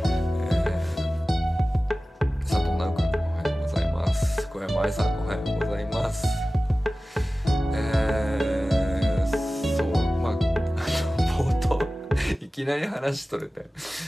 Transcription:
<<
  \new Staff \with { instrumentName = "Synth pluck" } { \time 4/4 \key e \major \tempo 4 = 97 fis''16 r8 e''16 r8 e''16 r16 fis''8. r4 r16 | fis''8 r16 e''8 r16 d''8 e''16 r16 e''16 r8. d''16 r16 | fis''16 r8 e''16 r8 e''16 r16 fis''8. r4 r16 | fis''8 r16 e''8 r16 cis''8 e''16 r16 e''16 r8. cis''16 r16 |
fis''16 r8 e''16 r8 e''16 r16 fis''8. r4 r16 | }
  \new Staff \with { instrumentName = "Grand piano" } { \time 4/4 \key e \major <b e' fis'>1 | <e d' gis'>1 | <e cis' a'>1 | <e cis' gis'>2. <cis' e' gis'>4 |
<b e' fis'>1 | }
  \new Staff \with { instrumentName = "Nylon-string guitar" } { \time 4/4 \key e \major r1 | r1 | r1 | <cis e'>8 cis'8 <gis cis' e'>8 e'8 gis8 <gis cis' e'>4 gis8 |
e'8 b8 <fis b e'>8 e'8 fis8 <fis b e'>4 fis8 | }
  \new Staff \with { instrumentName = "FM bass" } { \clef bass \time 4/4 \key e \major e,8. e,8. dis,8 e,8 r4 cis,8 | e,8. e,8. d,8 e,8 r4 gis,,8 | a,,8. a,,8. gis,,8 a,,8 r4 fis,,8 | cis,8. cis,8. b,,8 cis,8 r4 dis,8 |
e,8. e,8. dis,8 e,8 r4 cis,8 | }
  \new DrumStaff \with { instrumentName = "Drums" } \drummode { \time 4/4 bd8. bd16 ss4 bd8 bd16 bd16 ss8 <bd ss>8 | bd8. bd16 ss8 ss8 bd8 bd16 bd16 ss8. ss16 | bd4 ss4 bd8 bd16 bd16 ss8 <bd ss>8 | bd8. bd16 ss8 ss8 bd8 bd16 bd16 ss8. ss16 |
bd8. bd16 ss4 bd8 bd16 bd16 ss8 <bd ss>8 | }
>>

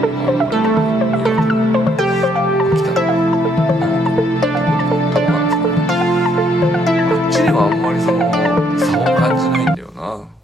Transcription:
<<
  \new Staff \with { instrumentName = "Synth pluck" } { \time 4/4 \key f \lydian \tempo 4 = 123 d''4 a'4. a'4. | g''2 e''2~ | e''4 d''4. d''4. | f''2 e''2~ |
e''4 d''4. c''4. | }
  \new Staff \with { instrumentName = "Synth arpeggio sound" } { \time 4/4 \key f \lydian a'16 r16 c''16 e''16 r16 a''16 a'16 r16 c''16 e''16 a'16 a''16 e'''16 r16 c''16 c''16 | a'16 r16 c''16 f''16 r16 a''16 a'16 r16 c''16 f''16 r16 a''16 a'16 r16 c''16 f''16 | r16 a''16 a'16 r16 c''16 f''16 r16 a''16 a'16 r16 c''16 f''16 r16 a''16 a'16 r16 | c''16 f''16 r16 a''16 a'16 r16 c''16 f''16 r16 a''16 a'16 r16 c''16 f''16 r16 a''16 |
a'16 r16 c''16 f''16 r16 a''16 a'16 r16 c''16 f''16 f''16 c''16 a'16 r16 c'''16 f''16 | }
  \new Staff \with { instrumentName = "Analog polysynth" } { \time 4/4 \key f \lydian d'4 a4. a4. | g'2 e'2~ | e'4 d'4. d'4. | f'2 e'2~ |
e'4 d'4. c'4. | }
  \new Staff \with { instrumentName = "String section" } { \clef bass \time 4/4 \key f \lydian <c e g e'>1 | <c f a a'>1~ | <c f a a'>1~ | <c f a a'>1~ |
<c f a a'>1 | }
  \new DrumStaff \with { instrumentName = "Drums" } \drummode { \time 4/4 r4 r8 toml8 r8. toml16 r8. toml16 | r4 r8 toml8 r4 r16 toml16 toml8 | r4 r8 toml8 r8. toml16 r8. toml16 | r4 r8 toml8 r4 r16 toml16 toml8 |
r4 r8 toml8 r8. toml16 r8. toml16 | }
>>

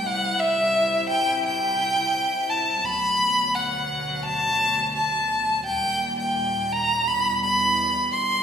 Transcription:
<<
  \new Staff \with { instrumentName = "Violin" } { \time 4/4 \key d \mixolydian \tempo 4 = 85 fis''8 e''4 g''8 g''4. a''8 | b''4 fis''4 a''4 a''4 | g''8. g''8. bes''8 b''8 b''4 c'''8 | }
  \new Staff \with { instrumentName = "String section" } { \clef bass \time 4/4 \key d \mixolydian << { <g e'>1 | fis1 | g1 | } \\ { c1 | <d, b,>1 | <ees, bes,>2 <e, b,>2 | } >> }
>>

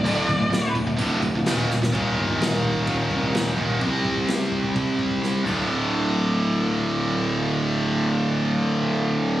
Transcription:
<<
  \new Staff \with { instrumentName = "Lead electric guitar" } { \time 4/4 \key ees \lydian \tempo 4 = 128 d''4. r2 r8 | r1 | r1 | r1 |
r1 | }
  \new Staff \with { instrumentName = "Distorted electric guitar" } { \clef bass \time 4/4 \key ees \lydian <d, a, d>8 <d, a,>16 <d, a,>16 <d, a,>8 <d, a,>16 <d, a,>16 <d, a, d>8 <d, a,>16 <d, a,>16 <ees, bes, ees>8 <ees, bes,>16 <ees, bes,>16 | <ees, bes, ees>2 <ees, bes, ees>2 | <c g c'>2 <c g c'>4. <d, a, d>8~ | <d, a, d>1~ |
<d, a, d>1 | }
  \new Staff \with { instrumentName = "Distorted electric guitar" } { \clef bass \time 4/4 \key ees \lydian <d, a, d>8 <d, a,>16 <d, a,>16 <d, a,>8 <d, a,>16 <d, a,>16 <d, a, d>8 <d, a,>16 <d, a,>16 <ees, bes, ees>8 <ees, bes,>16 <ees, bes,>16 | <ees, bes, ees>2.~ <ees, bes, ees>8 <ees, bes, ees>8 | <c g c'>2.~ <c g c'>8 <d, a, d>8~ | <d, a, d>1~ |
<d, a, d>1 | }
  \new Staff \with { instrumentName = "Picked electric bass" } { \clef bass \time 4/4 \key ees \lydian d,,8 d,,8 d,,8 d,,8 f,,4 ees,,8 ees,,8 | ees,,8 g,,8 ees,,4 ees,,8 c,8 ees,,8 ees,,8 | c,8 c,8 c,8 c,8 c,4 c,8 d,,8~ | d,,1~ |
d,,1 | }
  \new DrumStaff \with { instrumentName = "Drums" } \drummode { \time 4/4 <cymc bd>8 <cymc bd>16 bd16 <cymc sn>8 <cymc bd>16 bd16 <cymc bd>8 <cymc bd>16 bd16 <cymc sn>8 sn16 sn16 | <bd rb>8 bd16 bd16 <rb sn>8 bd16 bd16 <bd rb>8 bd16 bd16 <rb sn>8 bd16 bd16 | <bd rb>8 bd16 bd16 <rb sn>8 bd16 bd16 <bd rb>8 bd16 bd16 sn8 <cymc bd>8 | r4 r4 r4 r4 |
r4 r4 r4 r4 | }
>>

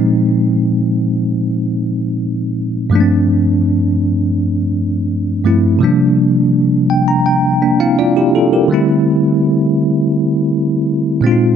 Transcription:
<<
  \new Staff \with { instrumentName = "Tine electric piano" } { \time 4/4 \key g \dorian \tempo 4 = 83 r1 | r1 | r4. g''16 bes''16 g''8 <bes d'>16 <c' e' f''>16 <d' f' d''>16 <e' g'>16 <f' a'>16 <g' bes'>16~ | <g' bes'>16 r2. r8. | }
  \new Staff \with { instrumentName = "Tine electric piano" } { \time 4/4 \key g \dorian <bes, f aes c' ees'>2.~ <bes, f aes c' ees'>8 r8 | <g, f a bes c' d'>2.~ <g, f a bes c' d'>8 <g, f a c' e'>8 | <c f g bes d'>1 | <d g a c' e'>2.~ <d g a c' e'>8 <bes, aes c' d' ees' f'>8 | }
>>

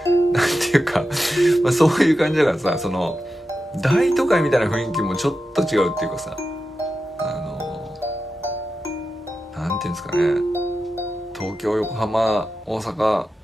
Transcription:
\new Staff \with { instrumentName = "Music box" } { \time 6/8 \key bes \major \tempo 4. = 48 << { f''2~ f''8 r8 | f''4 g''8 a''16 bes''16 c'''16 bes''16 a''16 c'''16 | bes''8. c'''16 bes''8 bes''4 ees'''8 | g''4 a''8 bes''4 c'''8 |
a''2~ a''8 r8 | } \\ { f'8 bes'8 <bes' d''>8 f'8 a'8 <a' c''>8 | bes'8 d''8 d''8 f'8 d''8 d''8 | bes'8 <ees'' g''>8 <ees'' g''>8 ees'8 <ees'' g''>8 <ees'' g''>8 | bes'8 <d'' f''>8 <d'' f''>8 ees'8 <c'' g''>8 <c'' g''>8 |
f'8 <c'' f''>8 <c'' f''>8 c'8 <c'' f''>8 <c'' f''>8 | } >> }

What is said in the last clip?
なんていうかまあ、そういう感じだからさその大都会みたいな雰囲気もちょっと違うっていうかさあのなんていうんですかね東京横浜大阪